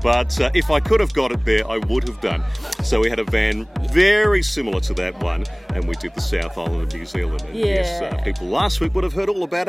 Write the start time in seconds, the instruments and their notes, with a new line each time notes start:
Already playing: sub bass C#2
0.01 closed hi-hat
0.13 closed hi-hat
0.37 kick
0.61 sub bass G#1, closed hi-hat
0.74 sub bass B1
0.86 kick
1.10 closed hi-hat
1.34 kick
1.58 closed hi-hat
1.82 kick
1.95 closed hi-hat
2.07 closed hi-hat
2.31 kick
2.55 closed hi-hat
2.79 kick
3.03 closed hi-hat
3.28 kick
3.52 closed hi-hat
3.76 kick
3.89 closed hi-hat
4.00 closed hi-hat
4.24 kick
4.49 closed hi-hat
4.73 kick
4.97 closed hi-hat
5.21 kick
5.45 closed hi-hat
5.69 kick
5.82 closed hi-hat
5.94 closed hi-hat
6.18 kick
6.42 closed hi-hat
6.66 kick
6.91 closed hi-hat
7.15 kick
7.39 closed hi-hat
7.63 kick
7.76 closed hi-hat
7.87 closed hi-hat
8.11 kick
8.36 closed hi-hat
8.60 kick
8.84 kick